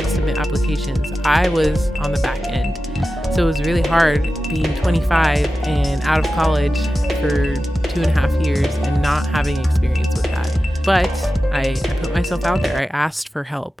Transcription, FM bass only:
0.04 G1
1.64 D#1
3.24 D#1
4.84 B1
6.44 B1
8.04 D2
9.64 D2
11.24 G1

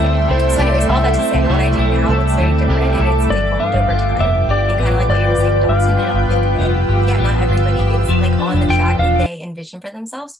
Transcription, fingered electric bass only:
0.00 D2
0.30 C2
0.59 C2
0.89 C2
1.34 C2
1.50 C2
1.78 B1
2.09 C2
2.39 D2
2.69 C2
2.99 C2
3.29 G1
3.74 G1
3.89 G1
4.19 F1
4.48 G1
4.79 A1
5.09 G1
5.38 G1
5.69 G1
6.14 G1
6.29 G1
6.59 F1
6.89 G1
7.19 A1
7.49 G1
7.79 G1
8.08 F1
8.54 F1
8.69 F1
8.99 E1

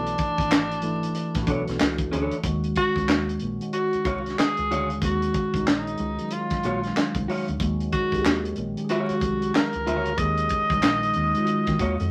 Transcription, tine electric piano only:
Already playing: E3 A3 C#4 D4 E4 F#4
0.82 E3 A3 D4 E4
1.34 E3 A3 D4 E4
1.43 F#4
2.43 D#3 G#3 C#4 F#4
2.97 D#3 G#3 C#4 F#4
3.60 D#3 G#3 C#4 F#4
5.02 D#3 G#3 C#4 G#4
5.54 D#3 G#3 C#4 D#4
6.18 D#3 F#3 G#3 C#4
7.60 D#3 G#3 C#4 F#4
8.13 D#3 G#3 C#4 G4
8.21 G#4
8.76 D#3 G#3 C#4 G4
8.84 G#4
10.18 D#3 G#3 C#4 G#4
10.71 D#3 G#3 C#4 D#4
11.35 D#3 G#3 C#4 F4
11.44 F#4

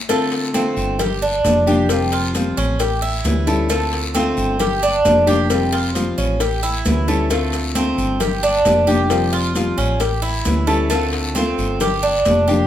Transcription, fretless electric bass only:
0.77 G1
1.45 F1
2.58 A1
3.25 D2
4.37 G1
5.05 F1
6.18 A1
6.86 D2
7.98 G1
8.65 F1
9.78 A1
10.46 D2
11.58 G1
12.26 F1

